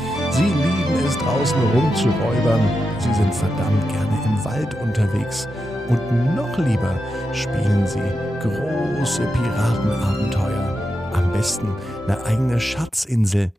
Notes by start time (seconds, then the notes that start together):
Already playing: F1 F2 C3 F3 A3 C4 F4 A4
0.00 A3 C4 A5
0.15 F1 F2 A3 C4 D4 D5 D6
0.34 C3 E4 E5 E6
0.50 A3 C4 D4 D5 D6
0.69 C4
0.86 A3 C4 A4 C5 C6
1.03 G3 C4 D4 D5 D6
1.21 G1 G2 F3 B3 E4 B4 B5
1.39 D3
1.57 A3
1.74 A3 E4 A4 A5
1.92 F3 G3 E4 G4 A4 G5
2.09 E3 E4 E5
2.26 G#1 G#2 D#3 C4 D#4 D#5
2.46 D#3
2.63 F3 C4 F4 F5
2.81 D#3 D#4 D#5
2.99 F1 F2 F3 G#3 C4 G#4 G#5
3.17 E3 F3 F4 G#4 F5
3.36 G1 G2 D3 C4 D4 D5
3.55 D3
3.75 C4
3.93 D4
4.12 G2 D3 B3 A5
4.31 D4 G4
4.48 C2 C3 E3 G3 E4 G4 C5 G5 G6
4.66 E3 G4 C5 G6
4.84 E3 E4 G4 C5 G6
5.01 E3 G4 C5 B5 G6
5.19 E3 E4 C5 A5 G6
5.37 E3 C4 C5 G6
5.54 B1 B2 F3 F4 G4 D5 G5 G6
5.72 F3 G4 D5 G6
5.89 F3 F4 D5 F5 G6
6.07 F3 G4 D5 G6
6.24 F3 D4 F4 D5 A5 G6
6.42 F3 D4 D5 G6
6.59 C2 C3 E3 C4 E4 G4 C5 G5 G6
6.76 E3 G4 C5 B5 G6
6.93 E3 E4 G4 C5 A5 G6
7.11 E3 G4 C5 B5 G6
7.28 E3 E4 C5 A5 G6
7.46 E3 C4 C5 F5 G6
7.63 E1 E2 E3 G4 C5 G5 G6
7.80 E3 C5 G6
7.97 E3 G4 C5 E5 G6
8.15 E3 C5 G6
8.32 E3 G4 C5 G6
8.49 E3 C4 C5 G6
8.67 F1 F2 F3 C4 F4 C5 F5 G#5 G#6
8.84 G#3 C5
9.01 G3 D4 F4 D5 B5 G6
9.19 C5 C6
9.36 F3 F4 B5 F6
9.54 G#3 C4
9.71 C2 C3 G3 E4 G4 C5 C6 E6
9.89 C5 D6
10.06 C4 E4 C5 F6
10.24 C5 E6
10.41 E4 E5 G5 E6
10.59 E5
10.76 F1 F2 A3 F4 A4 D5 F5 F6
10.94 A4 A5
11.12 F3 F4 C5 G5 F6
11.30 A4 A5
11.48 G1 G2 G3 B3 D4 G4 B4 G5 D6
11.66 F4 B4 D5
11.84 C2 C3 G3 C4 E4 C5 D5 E6
12.04 C5
12.22 E4 C5
12.41 C5
12.60 E4
12.78 C4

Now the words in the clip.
Sie lieben es draußen rumzuräubern, sie sind verdammt gerne im Wald unterwegs und noch lieber spielen sie große Piratenabenteuer. Am besten eine eigene Schatzinsel.